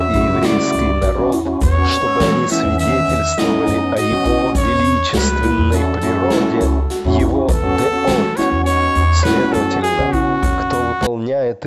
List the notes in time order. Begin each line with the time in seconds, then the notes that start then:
Already playing: E2 D4 E5
0.14 F#2 C#3 E4 F#4, kick, closed hi-hat
0.42 E4 D5, snare, closed hi-hat
0.72 C#2, closed hi-hat, shaker
1.02 F#4, kick, closed hi-hat
1.16 E2 C#4 E4 F#4
1.32 E4, closed hi-hat
1.45 C#4 E4 F#4
1.61 E2 B3 C#5, kick, closed hi-hat, shaker
1.75 B3 C#4 F#4
1.91 closed hi-hat, shaker
2.05 B3 C#4 A4
2.20 E3 F#4, snare, closed hi-hat, shaker
2.49 E3 B3 C#4 E4 E5, closed hi-hat
2.64 E2
2.79 D#3 E5, snare, closed hi-hat, shaker
3.08 E2, closed hi-hat, shaker
3.37 B3 C#4 D#4 E4 D#5, snare, closed hi-hat
3.67 F#2, closed hi-hat, shaker
3.96 F#4 D#5, closed hi-hat
4.10 C#3 B3 C#4 F#4
4.25 E4, kick, closed hi-hat
4.55 E2 C#4 C#5, kick, closed hi-hat, shaker
4.84 closed hi-hat, shaker
5.13 C#2 F#4 B4, snare, closed hi-hat, shaker
5.43 E4, closed hi-hat
5.58 E2
5.71 C#4 D4 E4 F#4 A4, closed hi-hat, shaker
6.01 F#2 C#4 E4 F#4, closed hi-hat, shaker
6.30 E4, snare, closed hi-hat
6.60 C#2, closed hi-hat, shaker
6.90 F#4, snare, closed hi-hat
7.04 E2 C#4 E4 F#4
7.19 E4, kick, closed hi-hat
7.33 C#4 E4 F#4
7.48 E2 B3 A4, kick, closed hi-hat, shaker
7.62 B3 C#4 F#4
7.78 closed hi-hat, shaker
7.91 B3 C#4 F#4
8.07 E3 F#4, snare, closed hi-hat, shaker
8.36 B3 C#4 E4 F#4 C#5, closed hi-hat
8.51 E2
8.64 D#4 C#5, closed hi-hat, shaker
8.95 E2, closed hi-hat, shaker
9.23 B3 C#4 E4 F#4 B4, snare, closed hi-hat
9.52 F#2 A4, closed hi-hat, shaker
9.82 F#4 G#4, closed hi-hat
9.98 C#3 B3 C#4 F#4
10.12 E4 F#4, kick, closed hi-hat
10.43 E2 C#4, kick, closed hi-hat, shaker
10.73 closed hi-hat, shaker
11.02 C#2 F#4, snare, closed hi-hat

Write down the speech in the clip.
и еврейский народ, чтобы они свидетельствовали о его величественной природе, его деот, Следовательно, кто выполняет